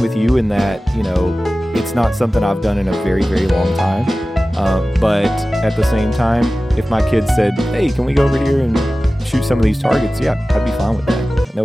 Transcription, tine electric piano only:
0.00 0.31 D#4 medium
0.00 0.31 A4 medium
0.00 0.31 C#5 medium
0.58 0.72 D#5 medium
0.72 0.86 F#5 medium
0.86 1.01 A5 medium
1.01 1.29 B5 medium
1.16 2.00 E3 medium
1.16 1.48 E4 medium
1.16 1.48 G#4 medium
1.16 1.48 B4 medium
1.74 2.06 E4 medium
1.74 2.06 G#4 medium
1.74 2.07 B4 medium
2.33 2.65 E4 medium
2.33 2.65 G#4 medium
2.33 2.65 B4 medium
2.91 3.23 E4 medium
2.91 3.23 G#4 medium
2.91 3.23 C#5 medium
3.50 4.34 E3 medium
3.50 3.82 E4 medium
3.50 3.82 G#4 medium
3.50 3.82 B4 loud
4.08 4.40 E4 medium
4.08 4.40 G#4 medium
4.08 4.40 B4 medium
4.66 4.98 E4 medium
4.66 4.99 G#4 medium
4.66 4.99 B4 medium
5.25 5.57 E4 medium
5.25 5.57 G#4 medium
5.25 5.57 C#5 medium
5.84 6.67 B2 medium
5.84 6.15 D#4 medium
5.84 6.15 F#4 medium
5.84 6.15 B4 loud
6.41 6.73 D#4 medium
6.41 6.73 F#4 medium
6.41 6.73 B4 medium
6.99 7.31 D#4 medium
6.99 7.32 F#4 medium
6.99 7.32 C#5 medium
7.57 7.89 D#4 medium
7.57 7.90 F#4 medium
7.57 7.90 B4 medium
8.16 9.00 C#3 medium
8.16 8.48 E4 loud
8.16 8.48 G#4 loud
8.16 8.49 C#5 loud
8.75 9.07 E4 medium
8.75 9.07 G#4 medium
8.75 9.07 C#5 medium
9.33 9.65 E4 medium
9.33 9.65 G#4 medium
9.33 9.65 C#5 medium
9.91 10.23 E4 medium
9.91 10.23 G#4 medium
9.91 10.23 C#5 medium
10.49 11.33 B2 medium
10.49 10.81 D#4 loud
10.49 10.81 F#4 medium
10.49 10.82 B4 loud
11.07 11.39 D#4 medium
11.07 11.39 F#4 medium
11.07 11.39 B4 medium

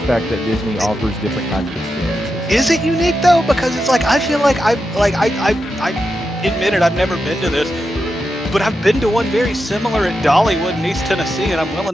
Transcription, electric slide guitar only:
0.02 0.98 A4 medium
2.09 2.56 C#5 medium
2.58 3.05 E5 medium
3.06 3.27 E5 medium
3.28 3.73 F#5 loud
3.77 3.99 E5 medium
4.04 4.28 E5 medium
4.29 5.25 C#5 medium
5.25 5.71 B4 medium
5.96 6.48 F#5 loud
6.45 6.98 E5 loud
6.96 7.44 C5 medium
7.45 7.92 B4 medium
7.97 8.92 A4 medium
9.94 10.46 F#5 loud
10.48 10.70 E5 medium
10.71 11.88 G5 loud

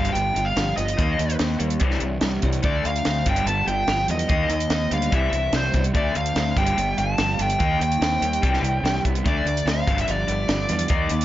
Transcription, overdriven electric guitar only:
0.00 0.14 G2 medium
0.00 0.13 D3 medium
0.00 0.15 F3 medium
0.15 0.33 G2 medium
0.15 0.34 D3 medium
0.34 0.54 G2 medium
0.34 0.54 D3 medium
0.56 0.75 G2 medium
0.56 0.75 D3 medium
0.77 0.96 G2 medium
0.77 0.96 D3 medium
0.97 1.17 D#3 medium
0.97 1.18 A#3 medium
0.97 1.18 D#4 loud
1.19 1.38 D#3 medium
1.19 1.38 A#3 medium
1.39 1.58 D#3 medium
1.39 1.58 A#3 medium
1.59 1.78 D#3 medium
1.59 1.79 A#3 medium
1.80 2.00 C3 medium
1.80 2.00 E3 medium
1.80 2.01 G3 medium
2.01 2.20 C3 medium
2.01 2.20 E3 medium
2.21 2.41 C3 medium
2.21 2.41 E3 medium
2.43 2.62 C3 medium
2.43 2.62 E3 medium
2.62 2.83 D3 medium
2.62 2.83 A3 medium
2.62 2.83 D4 medium
2.85 3.03 D3 medium
2.85 3.04 A3 medium
3.06 3.24 D3 medium
3.06 3.24 A3 medium
3.26 3.45 G2 medium
3.26 3.46 D3 medium
3.26 3.46 F3 medium
3.47 3.65 G2 medium
3.47 3.66 D3 medium
3.68 3.86 G2 medium
3.68 3.86 D3 medium
3.89 4.07 G2 medium
3.89 4.07 D3 medium
4.09 4.28 G2 medium
4.09 4.28 D3 medium
4.29 4.48 D#3 medium
4.29 4.48 A#3 medium
4.29 4.49 D#4 medium
4.49 4.68 D#3 medium
4.49 4.68 A#3 medium
4.71 4.89 D#3 medium
4.71 4.89 A#3 medium
4.91 5.10 D#3 medium
4.91 5.10 A#3 medium
5.11 5.31 C3 medium
5.11 5.31 E3 medium
5.11 5.31 G3 medium
5.33 5.52 C3 medium
5.33 5.52 E3 medium
5.54 5.72 C3 medium
5.54 5.73 E3 medium
5.74 5.92 C3 medium
5.74 5.93 E3 medium
5.94 6.14 D3 medium
5.94 6.14 A3 medium
5.94 6.14 D4 medium
6.16 6.34 D3 medium
6.16 6.34 A3 medium
6.36 6.55 D3 medium
6.36 6.55 A3 medium
6.57 6.76 G2 medium
6.57 6.76 D3 medium
6.57 6.77 F3 loud
6.79 6.97 G2 medium
6.79 6.97 D3 medium
6.98 7.17 G2 medium
6.98 7.17 D3 medium
7.19 7.37 G2 medium
7.19 7.38 D3 medium
7.39 7.58 G2 medium
7.39 7.58 D3 medium
7.59 7.79 D#3 medium
7.59 7.79 A#3 medium
7.59 7.79 D#4 medium
7.80 7.99 D#3 medium
7.80 7.99 A#3 medium
8.01 8.20 D#3 medium
8.01 8.20 A#3 medium
8.22 8.40 D#3 medium
8.22 8.41 A#3 medium
8.42 8.62 C3 medium
8.42 8.62 E3 medium
8.42 8.62 G3 medium
8.64 8.82 C3 medium
8.64 8.82 E3 medium
8.84 9.02 C3 medium
8.84 9.02 E3 medium
9.05 9.23 C3 medium
9.05 9.23 E3 medium
9.24 9.44 D3 medium
9.24 9.44 A3 medium
9.24 9.45 D4 medium
9.46 9.65 D3 medium
9.46 9.65 A3 medium
9.66 9.85 D3 medium
9.66 9.85 A3 medium
9.87 10.06 G2 medium
9.87 10.07 D3 loud
9.87 10.07 F3 loud
10.08 10.26 G2 medium
10.08 10.27 D3 medium
10.27 10.46 G2 medium
10.27 10.47 D3 medium
10.48 10.67 G2 medium
10.48 10.67 D3 medium
10.69 10.88 G2 medium
10.69 10.88 D3 medium
10.89 11.09 D#3 medium
10.89 11.10 A#3 medium
10.89 11.10 D#4 medium
11.10 11.25 D#3 medium
11.10 11.25 A#3 medium

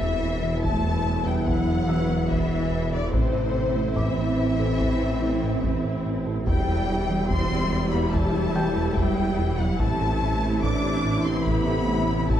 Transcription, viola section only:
0.00 3.10 B3 medium
0.00 3.10 E4 medium
3.13 6.43 C4 medium
3.13 6.43 E4 medium
6.47 9.80 G3 medium
6.47 9.77 E4 medium
9.80 12.40 C3 medium
9.80 12.40 E4 medium

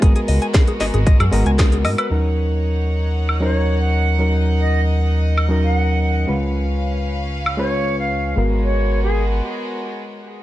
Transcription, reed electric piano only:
0.01 1.29 G#3 medium
0.01 1.29 B3 medium
0.01 1.30 F#4 medium
0.01 1.30 A#4 medium
1.32 2.07 G#3 medium
1.32 2.08 B3 medium
1.32 2.08 F#4 medium
1.32 2.08 A#4 loud
2.10 3.38 F#3 medium
2.10 3.38 C#4 medium
2.10 3.38 D#4 medium
2.10 3.39 A#4 medium
3.40 4.16 F#3 medium
3.40 4.16 C#4 medium
3.40 4.17 D#4 medium
3.40 4.17 A#4 medium
4.19 5.46 F#3 medium
4.19 5.47 C#4 medium
4.19 5.47 D#4 medium
4.19 5.47 A#4 medium
5.49 6.24 F#3 medium
5.49 6.25 C#4 medium
5.49 6.25 D#4 medium
5.49 6.26 A#4 medium
6.27 7.55 G#3 medium
6.27 7.55 C#4 medium
6.27 7.56 F4 medium
6.27 7.56 B4 medium
7.57 8.33 G#3 medium
7.57 8.34 C#4 medium
7.57 8.34 F4 medium
7.57 8.34 B4 medium
8.36 9.41 G#3 medium
8.36 9.41 B3 medium
8.36 9.42 F#4 medium
8.36 9.42 A#4 medium

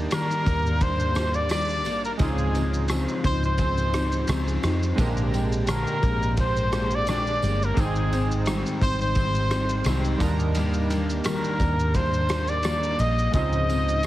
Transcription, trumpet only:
0.14 0.84 A#4 loud
0.82 1.37 C5 loud
1.35 1.51 D5 medium
1.52 2.01 D5 loud
2.05 2.12 A#4 medium
2.21 2.86 G#4 medium
3.26 3.43 C5 loud
3.46 4.45 C5 loud
5.70 6.35 A#4 medium
6.40 6.97 C5 loud
6.95 7.09 D5 loud
7.10 7.66 D5 loud
7.64 7.82 A#4 medium
7.80 8.48 G#4 medium
8.83 9.00 C5 loud
9.02 10.01 C5 loud
11.26 11.97 A#4 medium
11.96 12.50 C5 loud
12.49 13.02 D5 loud
13.00 13.34 D#5 loud
13.34 14.06 D#5 loud

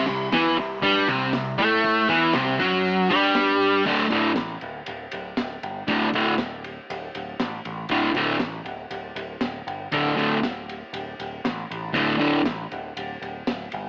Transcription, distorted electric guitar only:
0.07 0.28 C3 medium
0.33 0.57 E3 loud
0.57 0.78 C3 medium
0.82 1.07 G3 loud
1.08 1.33 C3 medium
1.34 1.54 C3 medium
1.58 2.08 A3 loud
2.09 2.33 E3 medium
2.34 2.59 C3 loud
2.59 3.09 F#3 medium
3.09 3.84 G3 loud
3.86 4.06 D2 medium
3.86 4.06 A2 loud
3.86 4.06 D3 loud
4.10 4.31 D2 medium
4.10 4.31 A2 medium
4.10 4.31 D3 medium
5.87 6.08 D2 medium
5.87 6.08 A2 loud
5.87 6.09 D3 medium
6.14 6.34 D2 medium
6.14 6.34 A2 medium
6.14 6.34 D3 loud
7.91 8.11 D2 loud
7.91 8.11 A2 loud
7.91 8.11 D3 loud
8.16 8.36 D2 medium
8.16 8.36 A2 medium
8.16 8.37 D3 loud
9.92 10.13 D2 medium
9.92 10.13 A2 medium
9.92 10.13 D3 loud
10.16 10.37 D2 medium
10.16 10.38 A2 medium
10.16 10.38 D3 medium
11.93 12.15 D2 medium
11.93 12.15 A2 medium
11.93 12.16 D3 loud
12.18 12.40 D2 medium
12.18 12.41 A2 medium
12.18 12.41 D3 medium

